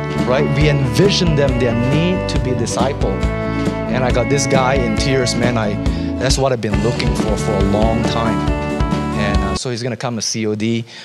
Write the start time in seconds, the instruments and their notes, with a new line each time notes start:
Already playing: picked electric bass D2, clean electric guitar D3 A3, string section F#3 D4 E4, tenor saxophone A3
0.05 steel-string acoustic guitar E4 F#4 A4, snare
0.15 picked electric bass D2, steel-string acoustic guitar D3 A3 E4 F#4 A4, clean electric guitar D3 A3, snare, closed hi-hat
0.37 picked electric bass D2, clean electric guitar D3 A3, steel-string acoustic guitar A3 E4 F#4 A4, tenor saxophone C#4
0.60 picked electric bass D2, clean electric guitar D3 A3, tenor saxophone C#4, kick, closed hi-hat
0.69 steel-string acoustic guitar E4 F#4 A4
0.82 clean electric guitar D3 A3, tenor saxophone B3
0.95 snare
1.02 picked electric bass D2, steel-string acoustic guitar D3 A3 E4 F#4 A4, clean electric guitar D3 A3, closed hi-hat
1.06 snare
1.25 picked electric bass A1, clean electric guitar D3 A3, steel-string acoustic guitar A3 E4 F#4 A4, kick
1.29 tenor saxophone B3
1.36 steel-string acoustic guitar F#4 A4
1.40 steel-string acoustic guitar E4
1.47 picked electric bass G1, steel-string acoustic guitar G3 D4 F#4 B4, clean electric guitar G3 B3 D4, string section G3 B3 F#4, tenor saxophone C#4, kick, closed hi-hat
1.67 picked electric bass G1, steel-string acoustic guitar G3 D4 F#4 B4, clean electric guitar G3 B3
1.72 tenor saxophone D4
1.80 steel-string acoustic guitar D4 F#4 B4, snare
1.91 picked electric bass G1, steel-string acoustic guitar G3 D4 F#4 B4, clean electric guitar G3 B3, snare, closed hi-hat
2.12 picked electric bass G1, steel-string acoustic guitar G3 D4 F#4, clean electric guitar G3 B3
2.17 steel-string acoustic guitar B4
2.24 steel-string acoustic guitar F#4 B4
2.28 steel-string acoustic guitar D4
2.35 picked electric bass G1, clean electric guitar G3 B3, kick, closed hi-hat
2.46 steel-string acoustic guitar D4 F#4 B4
2.58 clean electric guitar G3 B3
2.69 steel-string acoustic guitar D4 F#4 B4, snare
2.79 picked electric bass G1, clean electric guitar G3 B3, steel-string acoustic guitar G3 D4 F#4 B4, snare, closed hi-hat
3.00 picked electric bass B1, steel-string acoustic guitar G3 D4 F#4 B4, clean electric guitar G3 B3, tenor saxophone A3, kick
3.09 steel-string acoustic guitar D4 F#4 B4
3.20 picked electric bass A1, steel-string acoustic guitar A2 E3 A3 C#4 E4 A4, clean electric guitar A2 E3, string section A3 C#4 E4, kick, closed hi-hat
3.24 clean electric guitar A3
3.42 clean electric guitar A2, steel-string acoustic guitar A3 C#4 E4 A4
3.46 picked electric bass A1, clean electric guitar E3
3.53 steel-string acoustic guitar A3 C#4 E4 A4
3.58 snare
3.64 picked electric bass A1, steel-string acoustic guitar A2 E3 A3 C#4 E4 A4, clean electric guitar A2, snare, closed hi-hat
3.68 clean electric guitar E3
3.86 clean electric guitar A2 E3, steel-string acoustic guitar A3 C#4 E4 A4
3.90 picked electric bass A1, tenor saxophone B3
4.10 picked electric bass A1, clean electric guitar A2 E3, tenor saxophone C#4, kick, closed hi-hat
4.20 steel-string acoustic guitar A3 C#4 E4 A4
4.31 clean electric guitar A2 E3
4.41 steel-string acoustic guitar A3 C#4 E4 A4
4.52 steel-string acoustic guitar A2 E3 A3 C#4 E4 A4, clean electric guitar A2 E3, snare, closed hi-hat
4.56 picked electric bass A1
4.75 picked electric bass A1, clean electric guitar A2 E3, steel-string acoustic guitar A3 C#4 E4 A4, kick
4.86 steel-string acoustic guitar A3 C#4 E4 A4
4.95 picked electric bass A1, steel-string acoustic guitar A2 E3 A3 C#4 E4 A4, clean electric guitar A2, kick, closed hi-hat
4.99 clean electric guitar E3 A3
5.18 picked electric bass A1, clean electric guitar A2, steel-string acoustic guitar A3 C#4 E4 A4
5.31 steel-string acoustic guitar A3 C#4 E4 A4, snare
5.40 picked electric bass A1, steel-string acoustic guitar A2 E3 A3 C#4 E4 A4, clean electric guitar A2 E3, snare, closed hi-hat
5.63 picked electric bass A1, clean electric guitar A2 E3, steel-string acoustic guitar A3 C#4 E4 A4
5.73 steel-string acoustic guitar A3 C#4 E4 A4
5.86 picked electric bass E2, clean electric guitar A2 E3, kick, closed hi-hat
5.95 steel-string acoustic guitar C#4 E4 A4
5.99 steel-string acoustic guitar A3
6.08 clean electric guitar A2 E3
6.16 steel-string acoustic guitar A3 C#4 E4 A4
6.20 snare
6.30 kick, crash
6.70 steel-string acoustic guitar D3 A3 D4 F#4 A4, tenor saxophone D4
6.74 picked electric bass D2, clean electric guitar D3, string section A3 D4 F#4, kick, crash
6.94 picked electric bass D2, clean electric guitar F#3, steel-string acoustic guitar A3 D4 F#4 A4, tenor saxophone B3, open hi-hat
7.06 steel-string acoustic guitar D4 F#4 A4, kick
7.15 picked electric bass D2, steel-string acoustic guitar D3 A3 D4 F#4 A4, clean electric guitar F#3, tenor saxophone A3, open hi-hat
7.20 snare
7.28 kick
7.38 picked electric bass D2, tenor saxophone A3, clean electric guitar A3, open hi-hat
7.48 steel-string acoustic guitar D4 F#4 A4
7.61 picked electric bass G2, clean electric guitar F#3, kick, open hi-hat
7.71 steel-string acoustic guitar D4 F#4 A4
7.81 picked electric bass D2, steel-string acoustic guitar A3 D4 F#4, clean electric guitar A3, tenor saxophone C#4, kick, open hi-hat
7.85 steel-string acoustic guitar A4
7.94 steel-string acoustic guitar D4 F#4 A4
8.03 picked electric bass D2, steel-string acoustic guitar D3 A3 D4 F#4 A4, tenor saxophone D4, clean electric guitar D4, snare, open hi-hat
8.24 picked electric bass D2, clean electric guitar F#3, steel-string acoustic guitar A3 D4 F#4 A4, tenor saxophone E4, open hi-hat
8.38 snare
8.46 picked electric bass D2, steel-string acoustic guitar D3 A3 D4 F#4 A4, clean electric guitar D3, tenor saxophone D4, kick, open hi-hat
8.60 snare
8.68 picked electric bass D2, clean electric guitar F#3, steel-string acoustic guitar A3 D4 F#4, open hi-hat
8.72 steel-string acoustic guitar A4
8.79 steel-string acoustic guitar D4 F#4 A4, tenor saxophone E4, kick
8.91 picked electric bass D2, steel-string acoustic guitar D3 A3 D4 F#4 A4, clean electric guitar F#3, snare, open hi-hat
9.12 picked electric bass D2, clean electric guitar A3, tenor saxophone F#4, open hi-hat
9.24 steel-string acoustic guitar D4 F#4 A4
9.34 picked electric bass D2, clean electric guitar F#3, kick, open hi-hat
9.44 steel-string acoustic guitar D4 F#4 A4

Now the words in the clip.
right? We envision them, their need to be disciple. And I got this guy in tears, man. I, that's what I've been looking for for a long time. And uh, so he's going to come to COD